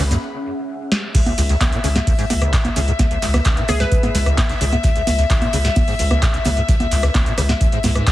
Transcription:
Already playing: C#4 G#4 E5 F#5 B5
0.00 C#2
0.11 F#2, snare, closed hi-hat, high conga, shaker
0.92 snare
1.15 C#2 E5, kick, snare, closed hi-hat, crash, shaker
1.26 C#2, closed hi-hat, high conga, shaker
1.38 C#2, closed hi-hat, open hi-hat, shaker
1.49 C#2, snare, closed hi-hat, shaker
1.61 C#2, kick, snare, clap, closed hi-hat, high conga, shaker
1.72 B2, closed hi-hat, shaker
1.84 C#2 C#3, closed hi-hat, open hi-hat, shaker
1.95 G#2, snare, closed hi-hat, high conga, shaker
2.07 C#2, kick, closed hi-hat, open hi-hat, shaker
2.18 G#2, snare, closed hi-hat, shaker
2.30 C#2, closed hi-hat, open hi-hat, high conga, shaker
2.42 C#2, cross-stick, closed hi-hat, shaker
2.53 C#3, kick, snare, clap, closed hi-hat, shaker
2.65 B1, closed hi-hat, high conga, shaker
2.76 C#2 C#3, closed hi-hat, open hi-hat, shaker
2.88 G#2, closed hi-hat, shaker
2.99 C#2, kick, snare, closed hi-hat, high conga, shaker
3.11 C#2, closed hi-hat, shaker
3.22 C#2, clap, closed hi-hat, open hi-hat, shaker
3.34 C#2, cross-stick, snare, closed hi-hat, high conga, shaker
3.45 C#2, kick, snare, clap, closed hi-hat, shaker
3.57 B2, closed hi-hat, shaker
3.68 C#2 C#3 G#4, cross-stick, closed hi-hat, open hi-hat, high conga, shaker
3.80 G#2 B4, snare, closed hi-hat, shaker
3.92 C#2, kick, closed hi-hat, shaker
4.03 G#2, closed hi-hat, high conga, shaker
4.15 C#2, snare, closed hi-hat, open hi-hat, shaker
4.26 C#2, cross-stick, closed hi-hat, shaker
4.38 C#3, kick, snare, clap, closed hi-hat, high conga, shaker
4.49 B1, snare, closed hi-hat, shaker
4.61 C#2 C#3, closed hi-hat, open hi-hat, shaker
4.72 G#2, closed hi-hat, high conga, shaker
4.83 C#2, kick, snare, closed hi-hat, shaker
4.95 C#2, closed hi-hat, shaker
5.07 C#2, closed hi-hat, open hi-hat, high conga, shaker
5.19 C#2, snare, closed hi-hat, shaker
5.30 C#2, kick, snare, clap, closed hi-hat, shaker
5.41 B2, closed hi-hat, high conga, shaker
5.53 C#2 C#3, closed hi-hat, open hi-hat, shaker
5.65 G#2, snare, closed hi-hat, shaker
5.75 C#2, kick, closed hi-hat, open hi-hat, high conga, shaker
5.88 G#2, snare, closed hi-hat, shaker
5.99 C#2, closed hi-hat, open hi-hat, shaker
6.11 C#2, cross-stick, closed hi-hat, high conga, shaker
6.22 C#3, kick, snare, clap, closed hi-hat, shaker
6.34 B1, closed hi-hat, shaker
6.45 C#2 C#3, closed hi-hat, open hi-hat, high conga, shaker
6.57 G#2, closed hi-hat, shaker
6.68 C#2, kick, snare, closed hi-hat, shaker
6.80 C#2, closed hi-hat, high conga, shaker
6.91 C#2, clap, closed hi-hat, open hi-hat, shaker
7.03 C#2, cross-stick, snare, closed hi-hat, shaker
7.14 C#2, kick, snare, clap, closed hi-hat, high conga, shaker
7.26 B2, closed hi-hat, shaker
7.38 C#2 C#3, cross-stick, closed hi-hat, open hi-hat, shaker
7.49 G#2, snare, closed hi-hat, high conga, shaker
7.61 C#2, kick, closed hi-hat, shaker
7.72 G#2, closed hi-hat, shaker
7.83 C#2 G#2, snare, closed hi-hat, open hi-hat, high conga, shaker
7.95 G#2, cross-stick, closed hi-hat, shaker
8.07 G#2, kick, snare, clap, closed hi-hat, shaker

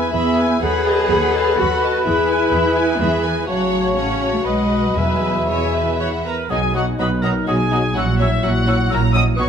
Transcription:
Already playing: E3 B3 G#4 B4 E5 G#5 B5
0.12 E2 E3 B3 G#4 E5 B5
0.16 E5
0.37 B4 G#5
0.61 D#2 F#3 G#4 A4 B4 F#5 B5
0.87 B4 D#5 A5
1.10 D#2 A4 F#5 B5
1.34 B4 D#5 A5
1.57 D#2 F#4 A4 F#5 B5
1.81 B4 D#5 A5
2.04 E2 E3 E4 G#4 E5 B5
2.28 B4 G#5
2.52 E2 G#4 E5 B5
2.76 B4 G#5
2.99 E2 E3 G#4 E5 B5
3.23 B4 G#5
3.47 A1 C#3 F#3 F#4 C#5 F#5 A5
3.95 C#4 C#5 F#5
4.33 A3
4.44 B1 B2 G#3 B4 D#5 F#5 B5
4.84 F#3
4.96 E2 F#3 G#4 B4 E5 G#5
5.48 E3 C#5 E5 G#5
5.75 B4
5.99 F#4 C#5 F#5
6.25 A#4 B4 A#5
6.49 B1 B2 F#3 B3 D#4 F#4 G#4 D#5 G#5 D#6
6.73 F#3 B3 D#4 F#4 D#5 F#5 D#6
6.98 B1 B2 F#3 B3 D#4 F#4 B4 D#5 B5 D#6
7.22 F#3 B3 D#4 F#4 A#4 D#5 A#5 D#6
7.47 B1 B2 F#3 B3 D#4 F#4 G#4 D#5 G#5 D#6
7.71 F#3 B3 D#4 F#4 D#5 D#6
7.95 A#1 A#2 F#3 C#4 E4 F#4 C#5 F#5 E6
8.19 F#3 C#4 E4 F#4 C#5 E5 E6
8.42 A#1 A#2 F#3 C#4 E4 F#4 C#5 F#5 E6
8.66 F#3 C#4 E4 F#4 C#5 E6
8.90 A#1 A#2 F#3 C#4 E4 F#4 A#4 C#5 A#5 E6
9.12 F#3 C#4 E4 F#4 C#5 D#5 D#6 E6
9.36 B1 B2 F#3 B3 D#4 F#4 B4 C#5 C#6 D#6

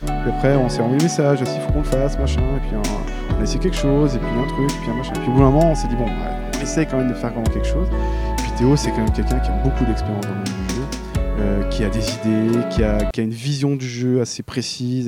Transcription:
Already playing: D1 D3 A3 B3 D4 F#4 B4 E5
0.07 D3 A4 F#5, closed hi-hat
0.52 D3 B3 D4 F#4 B4 C#5 G#5
1.00 F#4 F#5, snare, closed hi-hat
1.44 D3 D4 F#4 A4 B4 E5, closed hi-hat
1.69 D1, kick
1.92 F#4, closed hi-hat
2.16 D2
2.38 D1 A4, kick
2.84 E4, snare, closed hi-hat
3.07 F#4
3.29 E1 E3 G#3 B3 D4 E4 F#4 G#4 E5, kick
3.77 E3 G#4 D5, closed hi-hat
4.21 E3 B3 D4 F#4 G#4 E5 B5
4.69 D4, snare, closed hi-hat
4.93 G#1
5.09 G5
5.13 E1 E3 D4 F#4 G#4 F#5 G#5, closed hi-hat
5.38 E1 G#4, kick
5.61 D4, closed hi-hat
6.07 G#4 F#5
6.53 D4 E5, snare, closed hi-hat
7.00 B3
7.44 A1 A2 C#3 F#3 A3 E4 F#4 B4 C#5, kick, closed hi-hat
7.90 F#3 A3 E4 F#4 B4 C#5 A5
8.38 B3, snare, closed hi-hat
8.61 C#4
8.83 A3 E4 F#4 B4 E5, closed hi-hat
9.07 A1 F#5, kick, closed hi-hat
9.30 C#4, closed hi-hat
9.77 E4
10.00 A2
10.23 B3, closed hi-hat
10.46 C#4, snare
10.58 A1
10.69 F#3, snare
10.92 snare
11.13 F#1 C#3 F#3 A3 C#4 E4 G#4 A4 C#5 E5, kick, closed hi-hat
11.36 F#3 C#4 E4 G#4 A4 E5
11.61 C#4
11.84 E4
12.07 A4 E5, snare, closed hi-hat
12.30 E4
12.52 F#3 C#4 G#4 A4 E5, closed hi-hat
12.76 F#1 E4, kick
12.99 F#3 A4, closed hi-hat

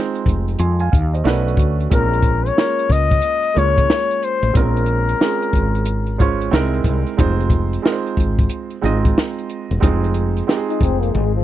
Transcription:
Already playing: G#3 C4 D#4 F4 C5
0.15 closed hi-hat
0.26 F1, kick, closed hi-hat
0.48 closed hi-hat
0.59 F2 G#5 C6, closed hi-hat
0.80 F5 G#5, closed hi-hat
0.92 D#2 F5, kick, closed hi-hat
1.14 C5 D#5, closed hi-hat
1.24 B1 A3 C#4 D4 F#4 B4, snare
1.48 closed hi-hat
1.57 D2, kick, closed hi-hat
1.80 closed hi-hat
1.90 A#1 G#3 C4 C#4 F4 A#4, kick, closed hi-hat
2.13 closed hi-hat
2.22 kick, closed hi-hat
2.46 C#5, closed hi-hat
2.56 G#3 A#3 C#4 F4 A#4, snare
2.79 closed hi-hat
2.90 C#2 D#5, kick, closed hi-hat
3.11 kick, closed hi-hat
3.22 closed hi-hat
3.43 closed hi-hat
3.54 C#2 G#3 A#3 C#4 F4 C#5, closed hi-hat
3.58 C#5
3.78 kick, closed hi-hat
3.90 snare
4.11 closed hi-hat
4.23 C5, closed hi-hat
4.43 A1, closed hi-hat
4.53 A#1 G#3 C4 C#4 F4 A#4, kick, closed hi-hat
4.58 A#4
4.77 closed hi-hat
4.86 closed hi-hat
5.09 closed hi-hat
5.20 G#3 C4 C#4 F4 G#4, snare
5.42 closed hi-hat
5.53 G#1, kick, closed hi-hat
5.75 closed hi-hat
5.86 closed hi-hat
6.07 closed hi-hat
6.18 G#3 C#4 F4 C5 C#5, kick, closed hi-hat
6.41 closed hi-hat
6.51 C2 G#3 C4 D#4 E4 A#4, snare
6.74 closed hi-hat
6.84 C2, kick, closed hi-hat
7.07 closed hi-hat
7.17 F1 G#3 C4 D#4 F4 C5, kick, closed hi-hat
7.41 closed hi-hat
7.50 kick, closed hi-hat
7.73 closed hi-hat
7.82 G#3 C4 D#4 F4 A#4, snare
7.92 C5
8.06 closed hi-hat
8.17 G#1, kick, closed hi-hat
8.39 kick, closed hi-hat
8.49 closed hi-hat
8.70 closed hi-hat
8.81 G#1 G#3 C4 D#4 F4 D#5, closed hi-hat
9.05 kick, closed hi-hat
9.18 snare
9.39 closed hi-hat
9.50 closed hi-hat
9.71 E1, closed hi-hat
9.80 F1 G#3 C4 D#4 F4 G#4, kick, closed hi-hat
10.04 closed hi-hat
10.14 closed hi-hat
10.37 closed hi-hat
10.47 G#3 C4 D#4 F4 G4, snare
10.57 G#4
10.69 D#4, closed hi-hat
10.81 F1 C4, kick, closed hi-hat
11.02 A#3, closed hi-hat
11.14 G#1 G#3
11.35 F3

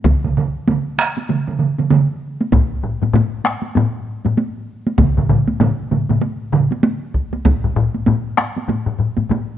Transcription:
0.04 taiko, taiko mid, taiko high
0.25 taiko mid
0.37 taiko mid
0.68 taiko mid, taiko high
0.98 taiko rim, taiko high
1.17 taiko high
1.29 taiko mid, taiko high
1.47 taiko mid
1.60 taiko mid
1.78 taiko mid, taiko high
1.90 taiko mid, taiko high
2.41 taiko high
2.52 taiko, taiko low-mid, taiko high
2.83 taiko low-mid
3.02 taiko low-mid, taiko high
3.13 taiko low-mid, taiko high
3.44 taiko rim, taiko high
3.62 taiko high
3.75 taiko low-mid, taiko high
4.25 taiko low-mid, taiko high
4.37 taiko high
4.87 taiko high
4.98 taiko, taiko low-mid, taiko mid, taiko high
5.17 taiko low-mid, taiko mid
5.30 taiko low-mid, taiko mid
5.48 taiko high
5.60 taiko low-mid, taiko mid, taiko high
5.91 taiko low-mid, taiko mid, taiko high
6.09 taiko low-mid, taiko mid, taiko high
6.21 taiko high
6.52 taiko low-mid, taiko mid
6.71 taiko high
6.83 taiko high
7.14 taiko
7.33 taiko high
7.45 taiko, taiko low-mid, taiko high
7.64 taiko low-mid
7.76 taiko low-mid
7.94 taiko high
8.07 taiko low-mid, taiko high
8.37 taiko rim, taiko high
8.56 taiko high
8.68 taiko low-mid, taiko high
8.86 taiko low-mid
8.99 taiko low-mid
9.17 taiko low-mid, taiko high
9.29 taiko low-mid, taiko high

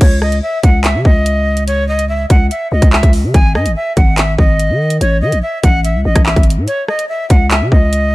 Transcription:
0.01 C#2 C#5, kick, closed hi-hat, crash
0.22 D#5, cross-stick
0.32 closed hi-hat
0.42 E5
0.63 C#2 F#5, kick, closed hi-hat
0.84 E5, clap, closed hi-hat
0.95 C#3
1.05 C#2 D#5, kick
1.26 closed hi-hat
1.57 closed hi-hat
1.67 C#5, closed hi-hat
1.88 D#5
1.99 closed hi-hat
2.09 E5
2.30 C#2 F#5, kick, closed hi-hat
2.51 E5, closed hi-hat
2.72 C#2 D#5
2.82 C#2, kick, closed hi-hat
2.93 E5, clap
3.03 C#2, kick, closed hi-hat
3.13 open hi-hat
3.24 C#3
3.34 G#1 G#5, kick, closed hi-hat
3.55 G#2 D#5, cross-stick
3.66 G#1, closed hi-hat
3.76 E5
3.97 G#1 F#5, kick, closed hi-hat
4.18 E5, clap, closed hi-hat
4.38 G#1 D#5, kick
4.59 closed hi-hat
4.70 D#3
4.90 closed hi-hat
5.01 A1 C#5, closed hi-hat
5.22 E3 D#5
5.32 A1, closed hi-hat
5.43 E5
5.63 A1 F#5, kick, closed hi-hat
5.84 E5, closed hi-hat
5.95 C#2
6.05 A1 D#5
6.16 A1, kick, cross-stick, closed hi-hat
6.26 E5, clap
6.36 G#1, kick, closed hi-hat
6.43 closed hi-hat
6.50 closed hi-hat
6.57 A2
6.67 C#5, closed hi-hat
6.88 D#5, cross-stick
6.99 closed hi-hat
7.09 E5
7.30 C#2 F#5, kick, closed hi-hat
7.51 E5, clap, closed hi-hat
7.61 C#3
7.72 C#2 D#5, kick
7.93 closed hi-hat

